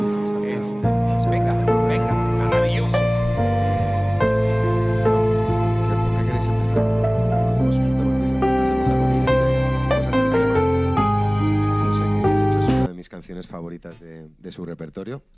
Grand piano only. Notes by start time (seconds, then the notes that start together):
Already playing: G#4
1.68 A4
2.52 C5
2.94 D5
4.20 C5
5.05 A4
8.42 G4
9.27 C5
9.91 D5
10.13 C5
10.34 A#4
10.55 A4
10.97 G#4
12.24 G4